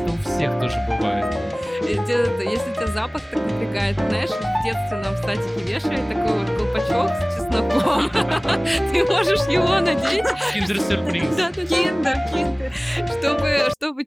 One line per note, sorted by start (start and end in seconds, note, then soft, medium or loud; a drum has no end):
0.06 0.16 A1 medium
0.06 hi-hat pedal medium
0.06 ride medium
0.16 0.25 G1 medium
0.25 0.36 F1 medium
0.25 0.66 G3 medium
0.25 0.66 C4 medium
0.25 0.66 D4 medium
0.25 0.67 F4 medium
0.25 ride soft
0.37 0.67 A#1 medium
0.37 ride medium
0.42 0.58 D5 medium
0.60 0.70 D#5 medium
0.68 0.98 C2 medium
0.68 hi-hat pedal soft
0.68 ride medium
0.73 0.89 F5 medium
0.90 1.01 G5 loud
0.98 1.30 C#2 medium
0.98 1.45 G#3 medium
0.98 1.46 B3 medium
0.98 1.46 D#4 medium
0.98 1.46 F4 medium
0.98 ride soft
1.04 1.20 F5 medium
1.22 1.32 D#5 loud
1.30 1.60 D#2 medium
1.30 hi-hat pedal medium
1.30 ride medium
1.36 1.52 C#5 medium
1.50 1.63 C5 medium
1.50 ride soft
1.61 1.91 F2 medium
1.61 ride medium
1.66 1.83 B4 medium
1.81 1.94 D#4 medium
1.81 snare medium
1.92 2.22 G#2 medium
1.92 hi-hat pedal medium
1.92 ride medium
1.97 2.13 G#4 medium
2.12 2.25 B4 medium
2.12 ride soft
2.23 2.54 F#2 medium
2.23 ride medium
2.28 2.44 A#4 medium
2.47 2.56 C5 medium
2.55 2.85 F2 medium
2.55 hi-hat pedal medium
2.55 ride medium
2.60 2.76 C#5 medium
2.75 3.46 D#5 loud
2.75 ride soft
2.85 3.16 D#2 medium
2.85 ride medium
3.16 3.46 C#2 medium
3.16 hi-hat pedal soft
3.16 ride medium
3.34 3.76 G3 medium
3.34 3.76 A3 medium
3.34 3.76 C4 medium
3.34 3.76 D#4 medium
3.34 ride soft
3.47 3.77 A1 medium
3.47 ride medium
3.78 4.08 G1 medium
3.78 hi-hat pedal medium
3.78 ride medium
3.97 4.08 F#3 medium
3.97 4.08 A3 medium
3.97 4.09 C4 medium
3.97 4.09 D4 medium
3.97 ride medium
4.08 4.27 F#1 medium
4.08 ride medium
4.13 4.30 C5 medium
4.28 4.42 D#5 medium
4.28 muted upright bass stroke soft
4.28 snare medium
4.40 4.71 A1 medium
4.40 4.52 F#5 medium
4.40 hi-hat pedal medium
4.40 ride medium
4.55 4.63 A5 loud
4.60 4.73 G5 medium
4.60 kick medium
4.60 ride soft
4.71 5.01 G1 medium
4.71 4.91 F5 medium
4.71 ride medium
4.91 5.03 D#5 medium
5.02 5.32 A#1 medium
5.02 5.22 D5 medium
5.02 hi-hat pedal medium
5.02 ride medium
5.23 5.34 C5 medium
5.23 ride soft
5.32 5.63 A1 medium
5.32 ride medium
5.37 5.93 A#4 medium
5.46 snare soft
5.56 snare soft
5.64 5.94 G1 medium
5.64 hi-hat pedal medium
5.64 ride medium
5.84 6.24 G3 medium
5.84 6.24 A#3 medium
5.84 6.25 D4 medium
5.84 6.24 D#4 medium
5.84 ride soft
5.94 6.25 C2 medium
5.94 ride medium
6.16 6.27 F4 loud
6.25 6.56 A#1 loud
6.25 6.44 G3 medium
6.25 6.44 A#3 medium
6.25 6.44 D4 medium
6.25 6.44 D#4 medium
6.25 hi-hat pedal medium
6.25 ride medium
6.30 6.47 G4 medium
6.47 6.58 A#4 medium
6.47 ride medium
6.57 6.87 B1 medium
6.57 ride medium
6.61 6.77 B4 medium
6.78 6.89 C#5 loud
6.78 snare soft
6.88 7.18 F#2 medium
6.88 7.06 F#3 medium
6.88 7.06 A3 medium
6.88 7.06 D#4 medium
6.88 7.06 F4 medium
6.88 7.08 F5 loud
6.88 hi-hat pedal medium
6.88 ride medium
7.08 7.20 D#5 medium
7.08 ride soft
7.18 7.48 F2 medium
7.18 7.39 D5 medium
7.18 ride medium
7.39 7.50 F4 medium
7.39 kick medium
7.49 7.80 D2 medium
7.49 7.67 G3 medium
7.49 7.68 C4 medium
7.49 7.68 D4 medium
7.49 7.68 F4 medium
7.49 7.70 A#4 medium
7.49 hi-hat pedal medium
7.49 ride medium
7.70 7.81 D5 loud
7.70 snare soft
7.70 ride medium
7.80 8.11 C2 medium
7.80 7.94 C5 medium
8.11 8.42 A#1 medium
8.11 8.30 G3 medium
8.11 8.30 C4 medium
8.11 8.30 D4 medium
8.11 hi-hat pedal soft
8.11 ride medium
8.15 8.31 F4 medium
8.32 ride medium
8.42 8.73 A1 medium
8.42 8.60 G3 medium
8.42 8.60 B3 medium
8.42 8.61 C#4 medium
8.42 8.61 E4 medium
8.42 ride medium
8.63 8.74 E4 medium
8.73 9.04 C#2 loud
8.73 hi-hat pedal medium
8.73 ride medium
8.78 8.94 G4 medium
8.94 9.05 B4 loud
8.94 ride medium
9.04 9.34 B1 medium
9.04 ride medium
9.09 9.25 C#5 medium
9.26 9.37 D5 loud
9.35 9.65 A1 loud
9.35 hi-hat pedal medium
9.35 ride medium
9.40 9.48 C#5 medium
9.48 9.57 B4 loud
9.54 9.95 D2 medium
9.54 9.95 F#3 medium
9.54 9.96 A3 medium
9.54 9.96 C#4 medium
9.54 9.96 E4 medium
9.54 ride soft
9.60 9.68 C#5 medium
9.66 9.96 D2 medium
9.66 ride medium
9.71 9.87 D5 medium
9.85 9.98 C#5 medium
9.85 ride medium
9.97 10.27 C#2 loud
9.97 hi-hat pedal medium
10.01 10.18 E5 medium
10.19 10.58 F#5 medium
10.28 10.58 D2 medium
10.28 ride medium
10.59 10.89 E2 medium
10.59 hi-hat pedal medium
10.59 ride medium
10.77 11.18 F#3 medium
10.77 11.19 A3 medium
10.77 11.19 C4 medium
10.77 11.19 D#4 medium
10.77 snare soft
10.77 ride soft
10.89 11.20 F2 medium
10.89 ride medium
11.10 ride medium
11.20 11.38 F#2 medium
11.20 11.38 F#3 medium
11.20 11.38 A3 medium
11.20 11.38 C4 soft
11.20 11.39 D#4 medium
11.20 hi-hat pedal medium
11.39 muted upright bass stroke soft
11.39 ride medium
11.51 11.82 D#2 medium
11.51 ride medium
11.72 11.83 C5 medium
11.72 snare soft
11.82 12.12 F2 medium
11.82 12.00 F#3 medium
11.82 12.00 A3 medium
11.82 12.00 C4 soft
11.82 12.01 D#4 medium
11.82 12.03 D#5 medium
11.82 hi-hat pedal soft
11.82 ride medium
12.03 12.15 G5 loud
12.03 ride soft
12.13 12.43 D2 medium
12.13 12.44 F5 medium
12.13 ride medium
12.25 snare soft
12.33 12.44 G3 medium
12.33 12.44 C4 medium
12.33 12.44 D4 medium
12.33 12.44 F4 medium
12.33 snare medium
12.44 12.74 C2 loud
12.44 hi-hat pedal medium
12.44 ride medium
12.75 13.06 A#1 medium
12.75 ride medium
12.96 13.07 F4 medium
13.06 13.36 F1 medium
13.06 13.27 A#4 medium
13.06 hi-hat pedal medium
13.06 ride medium
13.26 13.37 A#3 medium
13.26 13.37 C#4 medium
13.26 13.37 D4 medium
13.26 13.38 E4 medium
13.26 13.38 D5 loud
13.38 13.55 F#1 medium
13.38 13.58 C#5 medium
13.38 ride medium
13.56 13.70 D5 loud
13.56 muted upright bass stroke soft
13.56 snare medium
13.68 13.74 A#1 medium
13.68 hi-hat pedal medium
13.68 ride medium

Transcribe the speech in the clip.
это у всех тоже бывает, да. Это, если тебя запах так напрягает, знаешь, вот в детстве нам в садике вешали такой вот колпачок с чесноком. Ты можешь его надеть. Киндер-сюрприз. Да, да, киндер, киндер. Чтобы, чтобы